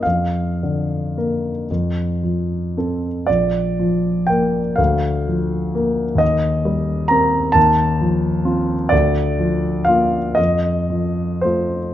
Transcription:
X:1
M:6/8
L:1/8
Q:3/8=40
K:Bb
V:1 name="Grand piano"
f4- f z | d2 g f3 | e2 b a3 | d2 f e2 c |]
V:2 name="Grand piano" clef=bass
F,, D, [B,B] F,, F, [CA] | B,,, F, [B,B] D,, F, [B,B] | E,, G, [CB] E,, F, [CF] | D,, F, [B,F] F,, F, [A,F] |]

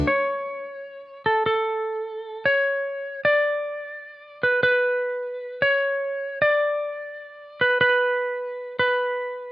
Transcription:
X:1
M:4/4
L:1/16
Q:1/4=76
K:Bm
V:1 name="Electric slide guitar"
c6 A A4- A c4 | d6 B B4- B c4 | d6 B B4- B B4 |]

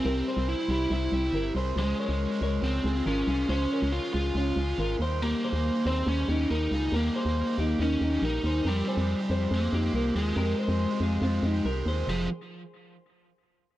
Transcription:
X:1
M:4/4
L:1/16
Q:1/4=140
K:Fm
V:1 name="Clean electric guitar"
[GB]2 [Ac]4 [=EG]2 [CE]2 [EG]2 [GB]2 [Ac]2 | [Ac]2 [Bd]4 [Bd]4 [FA]2 [FB]2 [FA]2 | [Ac]2 [Bd]4 [FA]2 [DF]2 [FA]2 [FB]2 [Gc]2 | [GB]2 [Ac]4 [Ac]4 [EG]2 [GB]2 [FA]2 |
[GB]2 [Ac]4 [EG]2 [B,E]2 [EG]2 [GB]2 [Ac]2 | [GB]2 [ca]4 [Ac]4 [EG]2 [GB]2 [FA]2 | [GB]2 [Ac]4 [FA]2 [CF]2 [EG]2 [GB]2 [Ac]2 | A2 z12 z2 |]
V:2 name="Lead electric guitar"
C4 =E2 E8 z2 | A,8 C4 D4 | D4 F2 F8 z2 | B,6 C2 D4 E4 |
B,8 D4 E4 | G,8 B,6 A,2- | A,12 z4 | F,2 z12 z2 |]
V:3 name="Overdriven electric guitar" clef=bass
[C,G,C=E]3 [G,CE]2 [C,G,CE]3 [C,G,CE]3 [G,CE]3 [C,G,CE]2 | [D,F,A,D]3 [F,A,D]2 [D,F,A,D]3 [D,F,A,]3 [F,A,D]3 [D,F,A,D]2 | [D,F,A,D]3 [F,A,D]2 [D,F,A,D]3 [D,F,A,D]3 [F,A,D]3 [E,G,B,E]2 | [E,G,B,E]3 [G,B,E]2 [E,G,B,E]3 [E,G,B,E]3 [G,B,E]3 [E,G,B,E]2 |
[E,G,B,E]3 [G,B,E]2 [E,G,B,E]3 [E,G,B,E]3 [G,B,E]3 [E,G,B,E]2 | [F,CG]3 [F,A,CG]2 [F,,C,F,CG]3 [F,A,CG]3 [F,A,CG]3 [F,A,CG]2 | [F,A,CG]3 [F,A,CG]2 [F,,C,F,A,CG]3 [F,A,CG]3 [F,A,CG]3 [F,A,CG]2 | [F,,C,F,A,CG]2 z12 z2 |]
V:4 name="FM bass" clef=bass
C,,2 z C,,2 z C,,2 C,,2 C,,2 G,,,2 C,,2 | D,,2 z D,,2 z D,,2 D,,2 D,,2 A,,,2 C,,2 | D,,2 z D,,2 z D,,2 D,,2 D,,2 A,,,2 E,,2- | E,,2 z E,,2 z E,,2 E,,2 E,,2 E,,2 D,,2 |
E,,2 z E,,2 z E,,2 E,,2 E,,2 B,,,2 E,,2 | F,,2 z F,,2 z F,,2 F,,2 F,,2 C,,2 E,,2 | F,,2 z F,,2 z F,,2 F,,2 F,,2 C,,2 E,,2 | F,,,2 z12 z2 |]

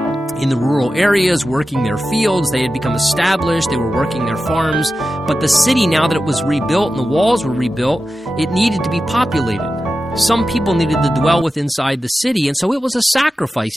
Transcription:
X:1
M:3/4
L:1/8
Q:1/4=111
K:D
V:1 name="Grand piano"
E2 D3 z | [Bfb] [Aa] [Bb] [Aa] [eae'] [dd'] | [cac'] [Bb] [cac'] [dd'] [ec'e'] [gg'] | [dad'] [cc'] [dad'] [cc'] [Bgb] [ee'] |
[dad']2 [cac']3 z | [Bfb] [Aa] [cac'] [Bb] [fbf'] [ee'] | [cac'] [Aa] [Bb] [Aa] [eae'] [dd'] |]
V:2 name="Grand piano"
[D,da]2 A,,2 D,,2 | [D,,D,] [DF] [D,,D,] [DF] [D,,D,] [DFA] | [E,,,E,,] [A,GA] [E,,,E,,] [A,GA] [E,,,E,,] [A,GA] | [F,,,F,,] [A,FA] [F,,,F,,] [A,FA] [G,,,G,,] [B,EG] |
[A,,,A,,] [A,E] [A,,,A,,] [A,E] [A,,,A,,] [A,E] | [F,,,F,,] [A,B,^D] [F,,,F,,] [A,B,D] [E,,,E,,] [G,B,E] | [E,,,E,,] [G,A,E] [E,,,E,,] [G,A,E] [D,,D,] [F,A,F] |]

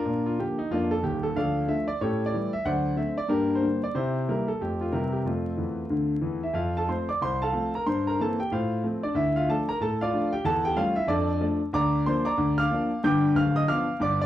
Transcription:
X:1
M:4/4
L:1/16
Q:"Swing" 1/4=185
K:Bb
V:1 name="Grand piano"
[FB]2 F2 G2 E2 [B,DF]2 A2 G2 A2 | [K:F] [Adf]4 e2 d2 [GA^c]3 d3 e2 | [cd^f]4 e2 d2 [DGB]3 c3 d2 | [EGc]4 [EGB]2 A2 G2 F2 [EGB]2 G2 |
[A,CF]12- [A,CF]2 [Ee]2 | [Ff]2 [Aa]2 [cc']2 [dd']2 [cc']2 [Afa]4 [Bb]2 | [cc']2 [Bb]2 [Aa]2 [Gg]2 [Fcf]4 z2 [Dd]2 | [Ee]2 [Ff]2 [Aa]2 [Bb]2 [Aa]2 [Fdf]4 [Gg]2 |
[Aa]2 [Gg]2 [Ff]2 [Ee]2 [DAd]4 z4 | [K:Bb] [dbd']4 [cc']2 [dbd']4 [fd'f']6 | [gd'g']4 [ff']2 [ee']2 [fd'f']4 [dd']2 d2 |]
V:2 name="Grand piano" clef=bass
[B,,D]4 [D,F,B,]4 F,,4 [E,,,E,,]4 | [K:F] [D,,F,]4 [D,F,A,]4 [A,,^C]4 [E,G,A,]4 | [D,,^F,]4 [D,A,C]4 [G,,B,]4 [D,G,B,]4 | C,4 [E,G,B,]4 [F,,F,A,C]4 [C,E,G,C]4 |
F,,4 [E,,E,]4 [D,,D,]4 [E,,E,]4 | F,,4 [F,A,C]4 C,,4 [F,A,C]4 | G,,4 [E,B,C]4 A,,4 [F,A,C]4 | D,,4 [F,A,D]4 A,,4 [F,A,D]4 |
E,,4 [G,A,^C]4 F,,4 [F,A,D]4 | [K:Bb] D,,4 [F,B,D]4 D,,4 [F,B,D]4 | [G,,,G,,]4 [D,,,D,,]4 [F,=B,D]4 [G,,,G,,]4 |]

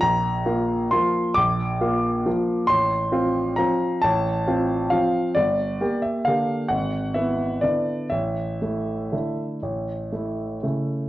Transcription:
X:1
M:3/4
L:1/8
Q:1/4=132
K:Aphr
V:1 name="Grand piano"
b4 c'2 | d'6 | c'4 b2 | a4 f2 |
d3 e f2 | ^f2 e2 d2 | e6- | e4- e z |]
V:2 name="Grand piano"
B,,,2 [B,F]2 [F,B,F]2 | B,,,2 [B,F]2 [F,B,F]2 | A,,,2 [CF]2 [F,CF]2 | A,,,2 [CF]2 [F,CF]2 |
G,,,2 [B,G]2 [D,B,G]2 | ^G,,,2 [=B,E]2 [D,B,E]2 | A,,,2 [A,E]2 [D,A,E]2 | A,,,2 [A,E]2 [^C,A,E]2 |]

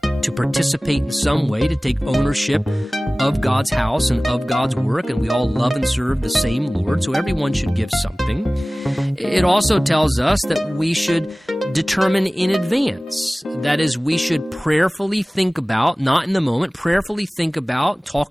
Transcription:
X:1
M:4/4
L:1/16
Q:1/4=114
K:Ab
V:1 name="Synth pluck"
e4 d8 c4 | e6 g2 f4 e4 | e2 f6 e3 e c4 | e6 g6 f2 c2- |
c6 z8 z2 | e4 c3 B c3 c4 e- | e8- e3 z4 z |]
V:2 name="Tine electric piano"
[A,DFc]4 z2 [A,DFd]4- [A,DFd] z4 [A,DFc] | [A,EGc]3 z [A,EGB] z [A,EGe]4- [A,EGe] z3 [B,EGc]2- | [B,EGc]4 z2 [B,EGB]4- [B,EGB] z4 [B,EGB] | [A,EFc]3 z [A,EFc] z [A,EFc]4- [A,EFc] z4 z |
[A,DFc]4 z2 [A,DFe]4- [A,DFe] z4 [A,DFc] | [A,EGc]2 z [A,EGc]3 z [A,EGc]4- [A,EGc] z2 [B,EGc]2- | [B,EGc]4 z2 [B,EGc]3 z2 [B,EGc]3 z2 |]
V:3 name="FM bass" clef=bass
D,,2 z D, D,2 z D,, z D,, D,2 D,,2 G,,,2 | A,,,2 z A,, A,,2 z A,,, z A,,, A,,2 A,,,2 C,,2- | C,,2 z C, C,2 z C,, z C,, C,2 C,,2 _F,,,2 | F,,,2 z F,, F,,2 z F,,, z F,,, F,,2 F,,,2 C,,2 |
D,,2 z D, D,2 z D,, z D,, D,2 D,,2 G,,, z | z16 | z16 |]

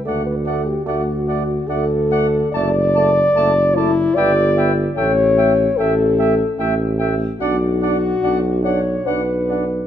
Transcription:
X:1
M:3/4
L:1/16
Q:1/4=74
K:D
V:1 name="Cornet"
f2 f2 f2 f2 f2 f2 | a2 a2 a2 a2 g2 g2 | g2 g2 g2 g2 g2 g2 | f2 f2 f2 f2 f2 f2 |]
V:2 name="Trumpet"
d2 d2 d2 d2 d2 d2 | d2 d2 d2 d2 e2 e2 | e2 e2 e2 e2 e2 e2 | d2 d2 d2 d2 d2 d2 |]
V:3 name="French horn"
A B A G F4 A4 | d6 E2 d3 z | c4 A4 z4 | F6 c2 B4 |]
V:4 name="Trombone"
A,2 A,2 A,2 A,2 A,2 A,2 | A,2 A,2 A,2 A,2 B,2 B,2 | A,2 A,2 A,2 A,2 A,2 A,2 | D2 D2 D2 D2 D2 D2 |]
V:5 name="Bass trombone" clef=bass
D,,4 D,,4 D,,4 | F,,,4 F,,,4 G,,,4 | A,,,4 A,,,4 A,,,4 | B,,,4 B,,,4 B,,,4 |]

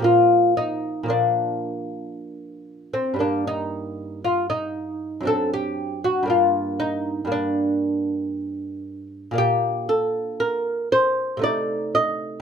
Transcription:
X:1
M:3/4
L:1/16
Q:1/4=58
K:Gm
V:1 name="Lute"
F2 E2 D6- D C | D E3 F E3 A G2 ^F | F2 E2 D6- D z | [K:Bb] G2 A2 B2 c2 d2 e2 |]
V:2 name="Lute"
[B,,F,B,]4 [B,,F,B,]8 | [G,,G,B,]8 [^F,,CD]4 | [G,,B,D]4 [G,,B,]8 | [K:Bb] [B,,B,D]8 [C,A,E]4 |]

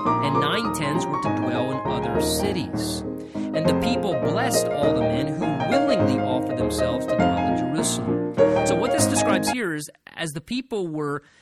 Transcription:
X:1
M:4/4
L:1/16
Q:"Swing" 1/4=202
K:Ab
V:1 name="Upright piano"
[b=d']2 [ac']2 [bd']2 [d'f']2 [be']2 [ac']2 [gb]2 [b_d']2 | [ea]2 [eg]2 [ea]2 [ac']2 [gb]2 [fa]2 [Be]3 g | [ea]12- [ea]2 [ce]2 | [Ac]2 [cf]4 [ce]2 [B=d]2 [df]2 [ce]2 [df]2 |
[Be]2 [eg]6 [fa]2 [eg]2 [df]2 [ce]2 | [Ac]2 [cf]4 [ce]2 [Ac]2 [ce]4 [ce]2 | [cf]2 [fa]8- [fa]2 z4 | [Bd]2 [eg]4 [df]2 [ce]2 [ea]4 [fa]2 |]
V:2 name="Upright piano" clef=bass
[B,,,B,,]4 [F,B,A]4 [E,,,E,,]4 [F,DG]4 | [A,,,A,,]4 [E,CA]4 [D,,D,F,DA]4 [E,,,E,,F,DG]4 | [A,,,A,,]4 [E,,,E,,]4 [E,CA]4 [A,,,A,,]4 | [F,,,F,,]4 [F,CA]4 [B,,,B,,]4 [F,B,A]4 |
[E,,,E,,]4 [E,DE]4 [B,,,B,,]4 [E,DE]4 | [A,,,A,,]4 [E,CE]4 [E,,,E,,]4 [E,CE]4 | [F,,,F,,]4 [F,CE]4 [B,,,B,,]4 [F,B,=D]4 | [E,,,E,,]4 [E,B,D]4 [A,,,A,,]4 [E,A,C]4 |]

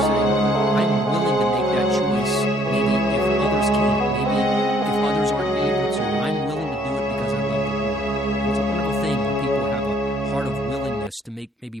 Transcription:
X:1
M:4/4
L:1/8
Q:1/4=107
K:C#m
V:1 name="Violin section"
f4 f2 f2 | e2 e6 | f2 f2 f2 f z | e8- |
e8 |]
V:2 name="Violin section"
^B4 B2 B2 | c2 c6 | d2 d2 d2 d z | c8- |
c8 |]
V:3 name="Viola section"
G4 G2 G2 | G2 G6 | G2 G2 G2 G z | G8- |
G8 |]
V:4 name="Bassoon" clef=bass
D2 A,2 G,2 F,2 | z2 E,2 F, G,2 B, | ^B,2 G,2 F,2 D,2 | C,8- |
C,8 |]
V:5 name="Cello section" clef=bass
C,,8 | C,,8- | C,,6- C,, z | C,,8- |
C,,8 |]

